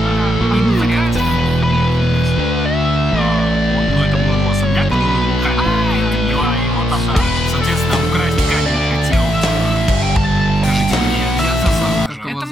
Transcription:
Already playing: A1 A2 E3 A3 A4
0.40 A#1 A#2 F3 A#3
1.15 E1 E2 B2 E3 B4
1.63 B4
2.38 D2 D3 A3 D4
2.65 E5
3.12 A1 A2 E3 A3
3.22 D5
3.40 D5
3.88 G1 G2 D3 G3
4.15 D5
4.64 C#5
4.91 B1 B2 F#3 B3 B4
5.65 A1 A2 E3 A3
6.40 A#1 A#2 F3 A#3
7.15 E1 E2 B2 E3 B4, kick, crash
7.62 A4, open hi-hat
7.91 snare, open hi-hat
8.37 D2 D3 A3 D4, kick, snare, crash
8.66 D5
9.12 A1 A2 E3 A3 E5, kick, open hi-hat
9.26 E5
9.41 snare, open hi-hat
9.88 G1 G2 D3 G3, kick, crash
10.02 G5
10.16 A5, kick
10.63 G5, open hi-hat
10.91 B1 B2 F#3 B3 F#5, snare, open hi-hat
11.38 E5, open hi-hat
11.65 A1 A2 E3 A3, kick, open hi-hat

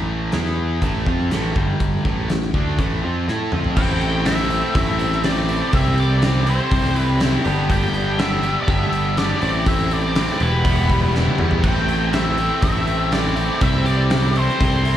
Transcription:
Already playing: A1 A2 E3 A3
0.32 E2 E3 B3 E4, snare, closed hi-hat
0.45 snare
0.81 A1 A2 E3 A3, kick, closed hi-hat
1.06 F2 F3 C4 F4, kick
1.31 A1 A2 E3 A3, snare, closed hi-hat
1.55 G1 G2 D3 G3, kick
1.80 kick, closed hi-hat
2.05 A1 A2 E3 A3, kick
2.30 A1 A2 E3, snare, closed hi-hat
2.42 snare
2.54 D2 D3 A3 D4, kick
2.79 A1 A2 E3 A3, kick, closed hi-hat
3.02 F2 F3 C4 F4
3.27 A2 A3 E4 A4, snare
3.52 F2 F3 C4 F4, mid tom
3.64 floor tom
3.76 A1 A2 E3 A3 C4 E4 C5 G5, kick, crash
4.01 A3 C4 E4, open hi-hat
4.26 E3 A3 C4 E4 E5, snare, open hi-hat
4.50 A2 E3 A3 C4 E4, open hi-hat
4.75 A1 A2 E3 A3 C4 E4 E5, kick, open hi-hat
4.99 A3 C4 E4, open hi-hat
5.12 snare
5.23 A2 E3 A3 C4 E4 D5, snare, open hi-hat
5.48 A3 C4 E4, open hi-hat
5.73 C2 C3 E3 G3 A3 C4 E4 C5 E5, kick, open hi-hat
5.96 G3 C4 E4 D5, open hi-hat
6.22 C3 E3 G3 C4 E4, snare, open hi-hat
6.46 C3 G3 C4 E4, open hi-hat
6.50 C5
6.71 C2 C3 E3 G3 C4 E4, kick, open hi-hat
6.85 snare
6.95 G3 C4 E4 B4, open hi-hat
7.20 C3 E3 G3 C4 E4, snare, open hi-hat
7.45 G1 G2 D3 G3 B3 D4 G4 B4, open hi-hat
7.69 G1 G2 D3 G3 B3 D4 G4 G5, kick, open hi-hat
7.93 G3 B3 D4, open hi-hat
8.19 D3 G3 B3 D4 G4 E5, snare, open hi-hat
8.43 G2 D3 G3 B3 D4 G4, open hi-hat
8.61 D5
8.67 G1 G2 D3 G3 B3 D4 G4 E5, kick, open hi-hat
8.92 G3 B3 D4, open hi-hat
9.17 G2 D3 G3 B3 D4 G4 D5, snare, open hi-hat
9.42 A1 A2 E3 A3 C4 E4 C5, open hi-hat
9.66 A2 E3 A3 C4 E4 E5, kick, open hi-hat
9.91 A3 C4 E4 D5, open hi-hat
10.16 E3 A3 C4 E4, snare, open hi-hat
10.40 E1 E2 B2 E3 G3 B3 E4 B4, open hi-hat
10.65 E2 B2 E3 G3 B3 E4, kick, open hi-hat
10.89 G3 B3 E4, kick, open hi-hat
11.15 E3 G3 B3 E4, snare
11.26 high tom
11.38 E2 E3 G3 B3 E4, mid tom
11.51 floor tom
11.64 A1 A2 E3 A3 C4 E4 C5 G5, kick, crash
11.89 A3 C4 E4, open hi-hat
12.13 E3 A3 C4 E4 E5, snare, open hi-hat
12.38 A2 E3 A3 C4 E4, open hi-hat
12.62 A1 A2 E3 A3 C4 E4 E5, kick, open hi-hat
12.87 A3 C4 E4, open hi-hat
13.11 A2 E3 A3 C4 E4 D5, snare, open hi-hat
13.35 A3 C4 E4, open hi-hat
13.60 C2 C3 E3 G3 A3 C4 E4 C5 E5, kick, open hi-hat
13.86 G3 C4 E4 D5, open hi-hat
14.10 C3 E3 G3 C4 E4, snare, open hi-hat
14.35 C3 G3 C4 E4 C5, open hi-hat
14.49 snare
14.59 C2 C3 E3 G3 C4 E4, kick, open hi-hat
14.85 G3 C4 E4, open hi-hat

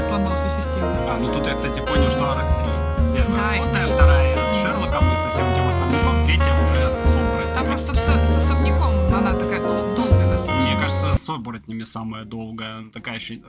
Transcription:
Already playing: D#2 A#3 D#4 G#4 C#5
0.26 C#4, closed hi-hat
0.60 C4, open hi-hat
0.81 C4 F4 A#4 D#5
0.94 A#1, open hi-hat
0.98 A#3
1.18 G#3
1.27 A#3 D#4 G#4 C#5, open hi-hat
1.62 closed hi-hat
1.86 C4
1.95 D#2 C#3 G#3 F#4 C5, open hi-hat
2.17 snare
2.30 D#4, closed hi-hat
2.50 kick, open hi-hat
2.63 C#4, open hi-hat
2.97 D#2 C4, open hi-hat
3.18 A#3, kick, ride
3.65 C#2, open hi-hat
3.85 A#3 D#4 G#4 C5
3.89 C4
3.99 D#2, open hi-hat
4.33 A#3 D#4 G#4 C5, closed hi-hat
4.54 open hi-hat
4.67 C#4, snare, open hi-hat
4.88 D#4, kick
5.01 F2, open hi-hat
5.34 C3 F#4 A#4 C#5 F5, closed hi-hat
5.56 open hi-hat
5.69 F4, closed hi-hat
5.90 A#3, snare, ride
6.02 D#2
6.37 C#4, closed hi-hat
6.57 A#3 D#4 G#4 C5, snare, open hi-hat
6.71 C4, open hi-hat
6.92 A#3, muted upright bass stroke
7.04 D#2 A#3 D#4 G#4 C5, snare, open hi-hat
7.26 kick
7.39 closed hi-hat
7.60 A#3 D#4 G#4 C5, open hi-hat
7.94 A#3, kick, ride
8.07 D#2 A3 D4 G4 C5
8.27 A#3 D#4 G#4 C#5
8.41 C#4, closed hi-hat
8.61 G#3 C#4 F#4 C5
8.75 C4, open hi-hat
9.08 A#2 G#3 A#3 C#4 F#4 C5, snare, open hi-hat
9.30 G#3, kick
9.43 closed hi-hat
9.63 C4 F4 A#4 D#5, open hi-hat
9.77 open hi-hat
9.98 C4, snare, ride
10.10 F#2 C4 F4 A#4 D#5
10.32 kick
10.45 D#4, closed hi-hat
10.66 open hi-hat
10.80 C#4, open hi-hat
11.13 A#2, snare, open hi-hat

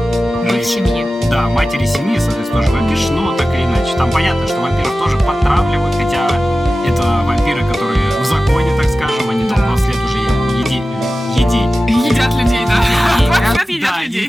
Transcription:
Already playing: A#1 A#3 F4 A4 D5 A#5
0.11 A#3 F4 A#4 D5, muted clean electric guitar stroke, closed hi-hat
0.34 D4 F4 A4 D5, muted fingered electric bass stroke
0.49 muted clean electric guitar stroke, cross-stick, closed hi-hat
0.70 muted clean electric guitar stroke
0.84 A#3 D4 F4 A4 A#4 D5, kick, closed hi-hat
1.05 muted clean electric guitar stroke
1.21 A1, muted clean electric guitar stroke, closed hi-hat
1.42 muted clean electric guitar stroke
1.57 D4 F4 A4 D5, kick, closed hi-hat
1.78 G1, muted clean electric guitar stroke
1.93 D4, muted clean electric guitar stroke, cross-stick, closed hi-hat
2.14 A1, muted clean electric guitar stroke
2.30 cross-stick, closed hi-hat
2.50 C2 D4 F4 A4 D5
2.66 F1 F3 A3 E4 G4 A4 C5 E5 G5, kick, closed hi-hat
2.88 cross-stick
3.02 F3 E4 G4 A4, muted clean electric guitar stroke, closed hi-hat
3.23 A3 E4 G4 C5, muted fingered electric bass stroke
3.38 E1 F4, muted clean electric guitar stroke, cross-stick, closed hi-hat
3.59 muted clean electric guitar stroke
3.74 F3 A3 E4 G4 A4 C5 E5, kick, closed hi-hat
3.96 E1, muted clean electric guitar stroke
4.11 F1 E4, muted clean electric guitar stroke, closed hi-hat
4.32 muted clean electric guitar stroke
4.47 A3 E4 F4 G4 C5, closed hi-hat
4.68 G1, muted clean electric guitar stroke
4.83 G4, muted clean electric guitar stroke, cross-stick, closed hi-hat
5.04 G1, muted clean electric guitar stroke
5.20 A3 E4 F4 G4 D5, kick, closed hi-hat
5.41 D2, muted clean electric guitar stroke, kick
5.55 G1 G3 D4 F4 B4 F5, kick, closed hi-hat
5.92 G3 D4 F4 B4, muted clean electric guitar stroke, closed hi-hat
6.13 G3 D4 F4 B4, muted fingered electric bass stroke, closed hi-hat
6.29 F1, muted clean electric guitar stroke, cross-stick, closed hi-hat
6.51 muted clean electric guitar stroke
6.65 G3 D4 F4 B4, kick, open hi-hat
6.87 E1
7.01 F1, muted clean electric guitar stroke, closed hi-hat
7.23 muted clean electric guitar stroke
7.38 G3 D4 F4 B4, kick, closed hi-hat
7.59 G1, muted clean electric guitar stroke
7.74 G4, muted clean electric guitar stroke, cross-stick, closed hi-hat
7.95 G1, muted clean electric guitar stroke, kick
8.10 G3 D4 F4 D5, cross-stick, closed hi-hat
8.32 G1, muted clean electric guitar stroke
8.46 C2 C3 A#3 E4 G4 A#4 C5 G5, kick, closed hi-hat
8.68 cross-stick
8.83 muted clean electric guitar stroke, kick, closed hi-hat
9.03 A#3 E4 G4 C5, muted fingered electric bass stroke
9.08 A4
9.19 muted clean electric guitar stroke, cross-stick, closed hi-hat
9.40 muted clean electric guitar stroke, muted fingered electric bass stroke
9.54 A#1 A#3 E4 F#4 G4 C5, kick, closed hi-hat
9.59 G4
9.76 muted clean electric guitar stroke, kick, closed hi-hat
9.91 muted clean electric guitar stroke, closed hi-hat
10.12 muted clean electric guitar stroke
10.27 C2 C3 A#3 E4 G4 C5, kick, closed hi-hat
10.31 C5
10.49 muted clean electric guitar stroke, closed hi-hat
10.63 D#4, muted clean electric guitar stroke, cross-stick, closed hi-hat
10.69 E4
10.85 muted clean electric guitar stroke
11.00 C3 A#3 E4 G4 D5, cross-stick, open hi-hat
11.04 C5
11.21 muted clean electric guitar stroke
11.36 A#1 A#3 F4 A4 D5 A5, kick, closed hi-hat
11.42 F4
11.73 muted clean electric guitar stroke, closed hi-hat
11.94 A#3 F4 A4 D5, muted fingered electric bass stroke
12.09 A1, muted clean electric guitar stroke, cross-stick, closed hi-hat
12.14 F4
12.31 muted clean electric guitar stroke
12.45 A#3 F4 A4 D5, kick, closed hi-hat
12.66 A#1, muted clean electric guitar stroke, closed hi-hat
12.82 muted clean electric guitar stroke, kick, closed hi-hat
13.03 muted clean electric guitar stroke
13.18 A#1 A#3 F4 A4 D5, kick, closed hi-hat
13.40 muted clean electric guitar stroke

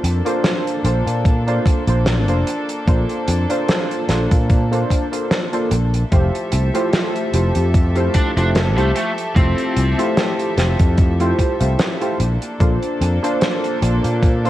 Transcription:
Already playing: A#3 D4 F4 A4 C5
0.04 F2, closed hi-hat
0.25 A#3 D4 F4 A4 C5, closed hi-hat
0.44 snare, closed hi-hat
0.67 closed hi-hat
0.84 A#1 A#3 D4 F4 A4 C5, closed hi-hat
1.06 A#2, closed hi-hat
1.25 kick, closed hi-hat
1.47 A#3 D4 F4 A4 C5, closed hi-hat
1.66 kick, closed hi-hat
1.87 A#1 A#3 D4 F4 A4 C5, closed hi-hat
2.06 snare, closed hi-hat
2.28 F1 A#3 D4 F4 A4 C5, closed hi-hat
2.47 closed hi-hat
2.69 closed hi-hat
2.87 A#1 A#3 D4 F4 A4 C5, kick, closed hi-hat
3.09 closed hi-hat
3.28 F2, closed hi-hat
3.49 A#3 D4 F4 A4 C5, closed hi-hat
3.68 snare, closed hi-hat
3.91 closed hi-hat
4.08 A#1 A#3 D4 F4 A4 C5, snare, closed hi-hat
4.31 A#2, kick, closed hi-hat
4.50 kick, closed hi-hat
4.71 A#3 D4 F4 A4 C5, closed hi-hat
4.90 kick, closed hi-hat
5.11 A#3 D4 F4 A4 C5, closed hi-hat
5.31 snare, closed hi-hat
5.52 A#3 D4 F4 A4 C5, closed hi-hat
5.71 A#1, closed hi-hat
5.94 closed hi-hat
6.11 F1 F3 A3 E4 F4 G4 A4 C5 E5, kick, closed hi-hat
6.35 closed hi-hat
6.52 C2, closed hi-hat
6.74 A3 E4 F4 G4 C5, closed hi-hat
6.93 snare, closed hi-hat
7.16 closed hi-hat
7.33 F1 A3 E4 F4 G4 C5, closed hi-hat
7.55 F2, closed hi-hat
7.74 kick, closed hi-hat
7.95 A3 E4 F4 G4 C5, closed hi-hat
8.14 D4, kick, closed hi-hat
8.36 F1 A3 D4 E4 F4 G4 C5, closed hi-hat
8.55 snare, closed hi-hat
8.76 C2 A3 E4 F4 G4 C5, closed hi-hat
8.96 A3, closed hi-hat
9.18 closed hi-hat
9.36 F1 A3 C4 E4 F4 G4 C5, kick, closed hi-hat
9.58 closed hi-hat
9.77 C2, closed hi-hat
9.98 A3 E4 F4 G4 C5, closed hi-hat
10.17 snare, closed hi-hat
10.39 closed hi-hat
10.57 F1 A3 E4 F4 G4 C5, snare, closed hi-hat
10.79 F2, kick, closed hi-hat
10.98 kick, closed hi-hat
11.20 A3 E4 F4 G4 C5, closed hi-hat
11.39 kick, closed hi-hat
11.60 C2 A3 E4 F4 G4 C5, closed hi-hat
11.79 snare, closed hi-hat
12.00 A3 E4 F4 G4 C5, closed hi-hat
12.20 A#1 A#3 D4 A4, closed hi-hat
12.42 closed hi-hat
12.60 A#1 A#3 D4 F4 A4 C5, kick, closed hi-hat
12.83 closed hi-hat
13.01 F2, closed hi-hat
13.23 A#3 D4 F4 A4 C5, closed hi-hat
13.41 snare, closed hi-hat
13.64 closed hi-hat
13.81 A#1 A#3 D4 F4 A4 C5, closed hi-hat
14.04 A#2, closed hi-hat
14.23 kick, closed hi-hat
14.44 A#3 D4 F4 A4 C5, closed hi-hat

